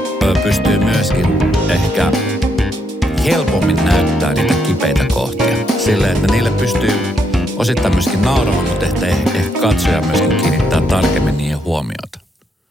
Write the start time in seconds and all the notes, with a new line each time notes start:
Already playing: A#3 C4 D4 D#4 G4 C5
0.05 muted clean electric guitar stroke, closed hi-hat
0.21 D#2 A#3, kick, closed hi-hat
0.35 D#5, kick, snare
0.51 C2
0.64 G#1 A#3 C4 D#4 G4 C5, high tom
0.81 A#1
0.93 muted clean electric guitar stroke, mid tom, tambourine
1.10 F1, mid tom
1.24 F#1 D#4, floor tom
1.40 G1 D#4, floor tom
1.53 G#1 G#3 C4 D#4 G4 A#4, kick, crash
1.70 muted clean electric guitar stroke, snare, closed hi-hat
1.83 G#3, snare, closed hi-hat
1.99 C2 A#3, closed hi-hat
2.13 G#2, snare, tambourine
2.29 closed hi-hat
2.42 C4, kick, closed hi-hat
2.58 G2, kick, closed hi-hat
2.72 closed hi-hat
2.89 closed hi-hat
3.02 D#2 C4, kick, closed hi-hat
3.18 F4 G#4, kick, closed hi-hat
3.31 G#4 C5, muted clean electric guitar stroke, snare, tambourine
3.47 C2 C5 D#5, closed hi-hat
3.61 C#2 D#4 F5, closed hi-hat
3.77 D2 D#4 D#5 G5, snare, closed hi-hat
3.90 D#2 G#3 C#4 D#4 F4 A#4, kick, closed hi-hat
4.07 muted clean electric guitar stroke, snare, closed hi-hat
4.20 A#3, closed hi-hat
4.36 G#2 C4, closed hi-hat
4.50 D#3, snare, tambourine
4.66 closed hi-hat
4.80 C#4, closed hi-hat
4.95 C3, kick, closed hi-hat
5.10 kick, closed hi-hat
5.26 closed hi-hat
5.39 A#2 G#3 C#4 D#4 F4 A#4, closed hi-hat
5.55 closed hi-hat
5.68 A#3, snare, tambourine
5.85 G2, muted clean electric guitar stroke, closed hi-hat
6.00 F1, closed hi-hat
6.15 F#1 G#3, closed hi-hat
6.28 G1 G3 D4 D#4 F4 B4, kick, closed hi-hat
6.45 muted clean electric guitar stroke, snare, closed hi-hat
6.58 G3, closed hi-hat
6.74 B1 B3, closed hi-hat
6.88 G2, snare, tambourine
7.04 closed hi-hat
7.18 D4, kick, closed hi-hat
7.34 F2, kick, closed hi-hat
7.47 closed hi-hat
7.64 closed hi-hat
7.77 D2 G3 D4 D#4 F4 B4, kick, closed hi-hat
7.93 kick, closed hi-hat
8.06 muted clean electric guitar stroke, snare, tambourine
8.23 B1, closed hi-hat
8.36 G1 A#3 C4 D#4 G4 C5, kick, crash
8.52 F#1 F4, snare, closed hi-hat
8.66 G1, closed hi-hat
8.82 muted clean electric guitar stroke, closed hi-hat
8.95 A#3, snare, closed hi-hat
9.12 C2 C4, snare, closed hi-hat
9.25 G2, snare, tambourine
9.43 closed hi-hat
9.55 D#4 D#5, closed hi-hat
9.71 F2, kick, closed hi-hat
9.84 G2 G5, kick, snare
10.02 snare
10.13 G2 A#3 C4 D#4 G4 A#4, high tom
10.21 C5
10.30 G#2, high tom
10.42 A#3 A#5, mid tom, tambourine
10.59 F1, muted clean electric guitar stroke, mid tom
10.73 F#1, floor tom
10.89 G1 G3, floor tom
11.02 G#1 G#3 C4 D#4 G4 A#4, snare, china, tambourine